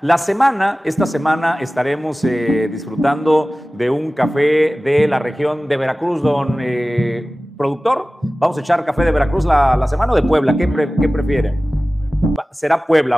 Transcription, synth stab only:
0.97 2.20 F3 medium
0.97 2.21 A3 medium
0.97 2.21 C4 medium
0.97 2.21 D4 medium
2.23 2.45 F3 medium
2.23 2.46 A3 medium
2.23 2.46 C4 medium
2.23 2.46 F4 medium
2.48 2.95 F3 medium
2.48 2.96 A3 medium
2.48 2.96 C4 medium
2.48 2.96 D4 medium
2.97 4.20 F3 medium
2.97 4.21 A3 medium
2.97 4.21 C4 medium
2.97 4.21 D4 medium
4.22 4.95 F3 medium
4.22 4.95 A3 medium
4.22 4.96 C4 medium
4.22 4.96 D4 loud
4.97 6.20 C3 medium
4.97 6.21 E3 medium
4.97 6.21 G3 medium
4.97 6.21 A3 medium
6.23 6.45 C3 medium
6.23 6.46 E3 medium
6.23 6.46 G3 medium
6.23 6.46 C4 medium
6.48 6.95 C3 medium
6.48 6.96 E3 medium
6.48 6.96 G3 medium
6.48 6.96 A3 medium
6.97 8.20 C3 medium
6.97 8.20 E3 medium
6.97 8.21 G3 medium
6.97 8.21 A3 medium
8.22 8.95 C3 medium
8.22 8.95 E3 medium
8.22 8.96 G3 medium
8.22 8.96 A3 medium
8.97 10.20 F3 medium
8.97 10.20 A3 medium
8.97 10.21 C4 medium
8.97 10.21 D4 medium
10.23 10.45 F3 medium
10.23 10.46 A3 medium
10.23 10.46 C4 medium
10.23 10.46 F4 medium
10.48 10.95 F3 medium
10.48 10.96 A3 medium
10.48 10.96 C4 medium
10.48 10.96 D4 medium
10.97 12.20 F3 medium
10.97 12.21 A3 medium
10.97 12.21 C4 medium
10.97 12.21 D4 medium
12.22 12.36 F3 medium
12.22 12.36 A3 medium
12.22 12.36 C4 medium
12.22 12.36 D4 loud

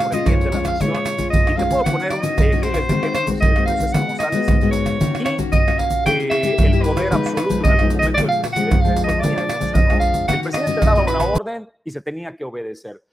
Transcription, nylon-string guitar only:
0.00 0.24 A#2 medium
0.00 0.10 F4 medium
0.12 0.49 G#3 medium
0.12 0.49 C#4 medium
0.12 0.49 F4 medium
0.27 0.77 F2 medium
0.53 0.76 G#3 medium
0.53 0.76 C#4 medium
0.53 0.76 F4 medium
0.80 1.30 A#2 medium
0.80 1.15 G#3 soft
0.80 1.16 C#4 medium
0.80 1.16 F4 medium
1.18 1.54 G#3 medium
1.18 1.54 C#4 medium
1.18 1.54 F4 medium
1.33 1.83 F2 medium
1.57 1.80 G#3 medium
1.57 1.80 C#4 medium
1.57 1.81 F4 medium
1.85 2.35 D#3 medium
1.85 2.10 A#3 soft
1.85 2.10 C#4 soft
1.85 2.10 F#4 soft
2.23 2.46 A#3 medium
2.23 2.46 C#4 medium
2.23 2.46 F#4 medium
2.38 2.88 A#2 medium
2.52 2.87 A#3 medium
2.52 2.87 C#4 medium
2.52 2.87 F#4 medium
2.90 3.40 D#3 medium
2.90 3.15 G#3 medium
2.90 3.15 C4 medium
2.90 3.15 F#4 medium
3.27 3.51 G#3 medium
3.27 3.51 C4 medium
3.27 3.51 F#4 medium
3.43 3.93 D#3 medium
3.57 3.92 G#3 medium
3.57 3.92 C4 medium
3.57 3.92 F#4 medium
3.95 4.46 C#3 medium
3.95 4.20 G#3 soft
3.95 4.20 B3 soft
3.95 4.21 F#4 soft
4.33 4.56 G#3 medium
4.33 4.56 B3 medium
4.33 4.57 F#4 medium
4.48 4.98 G#2 medium
4.62 4.97 G#3 medium
4.62 4.97 B3 medium
4.62 4.98 F#4 medium
5.01 5.51 D#3 medium
5.01 5.26 A#3 medium
5.01 5.26 C#4 medium
5.01 5.26 F#4 medium
5.39 5.62 A#3 medium
5.39 5.62 C#4 medium
5.39 5.62 F#4 medium
5.53 6.04 A#2 medium
5.67 6.03 A#3 medium
5.67 6.03 C#4 medium
5.67 6.03 F#4 medium
6.06 6.57 C3 medium
6.06 6.42 A#3 medium
6.06 6.42 E4 medium
6.06 6.42 G4 medium
6.44 6.68 A#3 medium
6.44 6.68 E4 medium
6.44 6.68 G4 medium
6.60 7.10 G2 medium
6.72 7.08 A#3 medium
6.72 7.08 E4 medium
6.72 7.08 G4 medium
7.12 7.62 B2 medium
7.12 7.37 F3 soft
7.12 7.37 G#3 medium
7.12 7.37 D#4 medium
7.49 7.73 F3 medium
7.49 7.73 G#3 medium
7.49 7.73 D#4 medium
7.65 8.15 B2 medium
7.79 8.14 F3 medium
7.79 8.15 G#3 medium
7.79 8.15 D#4 medium
8.17 8.68 A#2 medium
8.17 8.42 F3 medium
8.17 8.43 G#3 medium
8.17 8.43 D4 medium
8.56 8.79 F3 medium
8.56 8.79 G#3 medium
8.56 8.79 D4 medium
8.70 9.20 F2 medium
8.84 9.19 F3 medium
8.84 9.20 G#3 medium
8.84 9.20 D4 medium
9.23 9.74 A#2 medium
9.23 9.48 F3 medium
9.23 9.48 G#3 medium
9.23 9.48 D4 medium
9.60 9.84 F3 medium
9.60 9.84 G#3 medium
9.60 9.84 D4 medium
9.76 10.26 F2 medium
9.91 10.26 F3 medium
9.91 10.26 G#3 medium
9.91 10.26 D4 medium
10.29 10.80 D#3 medium
10.29 10.65 A#3 soft
10.29 10.65 C#4 medium
10.29 10.65 F#4 medium
10.68 10.91 A#3 medium
10.68 10.91 C#4 medium
10.68 10.91 F#4 medium
10.83 11.33 A#2 medium
10.97 11.31 A#3 medium
10.97 11.31 C#4 medium
10.97 11.32 F#4 medium
11.34 11.38 B2 medium
11.34 11.38 F#3 medium
11.34 11.38 A#3 medium
11.34 11.38 D#4 medium

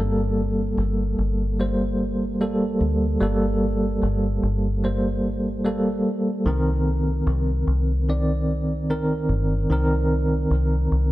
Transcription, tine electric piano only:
0.00 1.54 G3 medium
0.00 1.55 A#3 medium
0.00 1.56 A4 loud
1.59 2.36 G3 medium
1.59 2.36 A#3 medium
1.59 2.36 C5 medium
2.41 3.17 G3 medium
2.41 3.17 A#3 medium
2.41 3.17 A4 medium
3.21 4.78 G3 medium
3.21 4.79 A#3 medium
3.21 4.80 A4 medium
4.84 5.60 G3 medium
4.84 5.60 A#3 medium
4.84 5.61 C5 medium
5.65 6.41 G3 medium
5.65 6.41 A#3 medium
5.65 6.42 A4 medium
6.46 8.03 D#3 loud
6.46 8.04 C4 medium
6.46 8.04 A#4 loud
8.09 8.85 D#3 medium
8.09 8.85 C4 medium
8.09 8.85 D5 medium
8.90 9.66 D#3 medium
8.90 9.66 C4 medium
8.90 9.66 A#4 medium
9.70 11.11 D#3 medium
9.70 11.11 C4 medium
9.70 11.11 A#4 medium

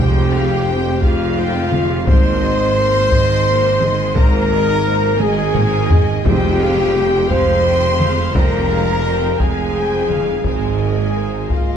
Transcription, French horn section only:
0.00 1.00 G4 loud
1.01 2.06 F4 loud
2.05 4.11 C5 loud
4.16 5.18 A#4 loud
5.21 6.25 G#4 loud
6.24 7.30 G4 loud
7.28 8.16 C5 loud
8.33 9.37 A#4 loud
9.41 10.43 G#4 loud
10.44 11.47 G#4 loud
11.51 11.76 F4 medium

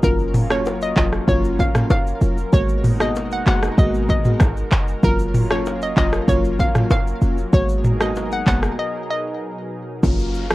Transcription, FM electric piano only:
0.03 0.46 F#3 medium
0.03 0.46 A#3 medium
0.03 0.47 C#4 medium
0.03 0.47 F4 medium
0.50 0.93 F#3 medium
0.50 0.93 A#3 medium
0.50 0.93 C#4 medium
0.50 0.93 F4 medium
0.96 1.25 F#3 medium
0.96 1.25 A#3 medium
0.96 1.26 C#4 medium
0.96 1.26 F4 medium
1.28 1.71 F#3 medium
1.28 1.71 A#3 medium
1.28 1.72 C#4 medium
1.28 1.72 F4 loud
1.75 1.90 F#3 medium
1.75 1.90 A#3 medium
1.75 1.90 C#4 medium
1.75 1.90 F4 medium
2.21 2.37 F#3 medium
2.21 2.38 A#3 medium
2.21 2.38 C#4 medium
2.21 2.38 F4 medium
2.53 2.96 G#3 medium
2.53 2.96 A#3 medium
2.53 2.97 B3 medium
2.53 2.97 F#4 loud
3.00 3.43 G#3 medium
3.00 3.43 A#3 medium
3.00 3.43 B3 medium
3.00 3.43 F#4 medium
3.46 3.75 G#3 medium
3.46 3.75 A#3 medium
3.46 3.76 B3 medium
3.46 3.76 F#4 medium
3.78 4.21 G#3 loud
3.78 4.21 A#3 medium
3.78 4.22 B3 medium
3.78 4.22 F#4 loud
4.25 4.40 G#3 medium
4.25 4.40 A#3 medium
4.25 4.40 B3 medium
4.25 4.40 F#4 medium
5.03 5.46 F#3 medium
5.03 5.46 A#3 medium
5.03 5.47 C#4 medium
5.03 5.47 F4 loud
5.50 5.93 F#3 medium
5.50 5.93 A#3 medium
5.50 5.93 C#4 medium
5.50 5.93 F4 medium
5.96 6.25 F#3 medium
5.96 6.25 A#3 medium
5.96 6.26 C#4 medium
5.96 6.26 F4 medium
6.28 6.71 F#3 medium
6.28 6.71 A#3 medium
6.28 6.72 C#4 medium
6.28 6.72 F4 loud
6.75 6.90 F#3 medium
6.75 6.90 A#3 medium
6.75 6.90 C#4 medium
6.75 6.90 F4 medium
7.21 7.37 F#3 medium
7.21 7.38 A#3 medium
7.21 7.38 C#4 medium
7.21 7.38 F4 medium
7.53 7.96 G#3 medium
7.53 7.96 A#3 medium
7.53 7.97 B3 medium
7.53 7.97 F#4 loud
8.00 8.43 G#3 medium
8.00 8.43 A#3 medium
8.00 8.43 B3 medium
8.00 8.43 F#4 medium
8.46 8.75 G#3 medium
8.46 8.76 A#3 medium
8.46 8.76 B3 medium
8.46 8.76 F#4 medium
10.03 10.46 F#3 medium
10.03 10.46 A#3 medium
10.03 10.47 C#4 medium
10.03 10.47 F4 medium
10.50 10.54 F#3 medium
10.50 10.54 A#3 medium
10.50 10.54 C#4 medium
10.50 10.54 F4 medium

